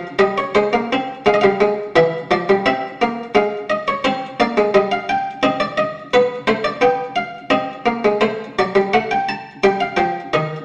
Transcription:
0.19 0.41 G3 medium
0.19 0.37 D#5 medium
0.38 0.55 C#5 medium
0.55 0.73 G#3 medium
0.55 1.24 C5 medium
0.73 0.91 A#3 medium
0.93 1.14 C4 medium
1.26 1.43 G#3 medium
1.26 1.33 F5 medium
1.34 1.41 D#5 medium
1.41 1.61 G3 medium
1.41 1.95 F5 medium
1.60 1.82 G#3 medium
1.96 2.17 E3 medium
1.96 2.18 E5 medium
2.31 2.48 F3 medium
2.31 2.53 D5 medium
2.49 2.66 G3 medium
2.66 2.88 C4 medium
2.66 3.33 E5 medium
3.02 3.23 A#3 medium
3.35 4.02 G#3 medium
3.35 3.57 F5 medium
3.70 3.86 D#5 medium
3.88 4.04 C#5 medium
4.04 4.26 C4 medium
4.04 4.26 C5 loud
4.40 4.56 A#3 medium
4.40 4.61 D5 medium
4.57 4.73 G#3 medium
4.74 5.41 G3 medium
4.74 4.91 D#5 medium
4.92 5.08 F5 medium
5.09 5.30 G5 medium
5.43 6.10 C4 medium
5.43 5.59 D#5 medium
5.60 5.77 D5 medium
5.78 5.99 D#5 medium
6.14 6.35 B3 medium
6.14 6.35 B4 medium
6.47 6.69 A3 medium
6.47 6.64 C5 medium
6.64 6.81 D5 medium
6.81 7.49 B3 medium
6.81 7.04 G5 medium
7.16 7.38 F5 medium
7.50 7.73 C4 medium
7.50 8.20 D#5 medium
7.86 8.03 A#3 medium
8.05 8.22 G#3 medium
8.21 8.44 A3 medium
8.21 8.44 C5 medium
8.59 8.76 F#3 medium
8.59 8.81 D5 medium
8.75 8.93 G3 medium
8.93 9.62 A3 medium
8.93 9.11 F#5 medium
9.11 9.28 G5 medium
9.29 9.51 A5 medium
9.64 9.86 G3 medium
9.64 9.81 G5 medium
9.80 9.98 F5 medium
9.97 10.20 F3 medium
9.97 10.19 G5 medium
10.33 10.56 D#3 medium
10.33 10.56 D#5 medium

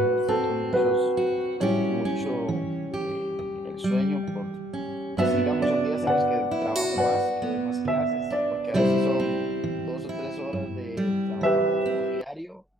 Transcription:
0.00 0.64 A2 medium
0.00 0.27 C4 medium
0.00 0.74 F#4 medium
0.00 1.16 F#4 medium
0.00 0.27 A4 medium
0.00 0.30 B4 medium
0.28 1.55 C4 medium
0.28 0.74 A4 medium
0.73 1.52 A3 medium
0.73 1.58 F#4 medium
0.73 1.57 B4 medium
1.17 1.56 F#4 medium
1.60 2.40 A2 medium
1.60 3.84 G3 medium
1.60 2.04 C#4 medium
1.60 3.36 E4 medium
1.60 3.36 G4 medium
1.60 2.93 G4 medium
1.60 2.90 C#5 medium
2.05 4.72 C#4 medium
2.49 3.29 E3 medium
2.94 5.19 G4 medium
3.39 4.20 E2 medium
3.84 5.18 G3 medium
4.27 5.09 E3 medium
4.73 5.13 C#4 soft
5.17 5.98 G2 medium
5.17 7.41 B3 medium
5.17 5.61 D4 medium
5.17 6.51 F#4 medium
5.17 6.08 B4 medium
5.17 5.65 E5 medium
5.62 8.29 D4 medium
5.62 6.08 D5 medium
6.07 6.88 D3 medium
6.07 6.98 B4 medium
6.07 6.98 D5 medium
6.07 6.96 F#5 medium
6.51 6.76 E4 medium
6.76 8.75 F#4 medium
6.96 7.77 G2 medium
6.96 8.73 B4 medium
6.96 8.31 D5 medium
6.96 7.83 F#5 medium
7.42 8.70 B3 medium
7.85 8.66 D3 medium
7.85 8.33 E5 medium
8.30 8.70 D4 soft
8.30 8.73 D5 medium
8.74 9.55 C3 medium
8.74 10.96 G3 medium
8.74 9.19 C4 medium
8.74 10.08 E4 medium
8.74 10.51 G4 soft
8.74 10.06 C5 medium
8.78 10.51 E4 medium
9.20 11.84 C4 medium
9.64 10.44 E3 medium
10.09 12.21 E4 medium
10.53 11.33 G2 medium
10.97 12.21 G3 medium
11.41 12.21 E3 medium
11.41 12.21 E5 loud
11.45 12.21 G4 medium
11.45 12.21 B4 medium
11.86 12.21 C4 medium

